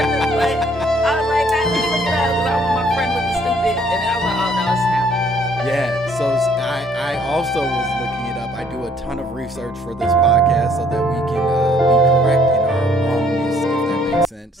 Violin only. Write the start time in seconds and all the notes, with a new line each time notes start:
Already playing: G5
0.32 F5
0.74 E5
1.19 A5
1.62 C6
2.06 A#5
2.47 A5
2.91 G5
3.34 F5
3.77 A#5
4.22 B5
4.67 A5
5.13 G5
5.59 D5
6.08 E5
6.60 D5
7.14 G5
11.38 C5
12.70 A#4
14.13 C5